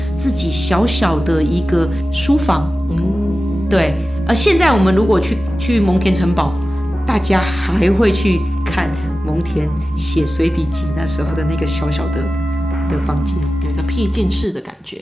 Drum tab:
HH |x-x-xxx-x-xxx-xx|x-x-x-x-o-x-x-xx|x-x-xxx-x-xxx-xx|x-x-x-x-o-x-x-xx|
SD |------oo--------|-o------------o-|------oo--------|-o------------o-|

HH |x-x-xxx-x-xxx-xx|
SD |------oo--------|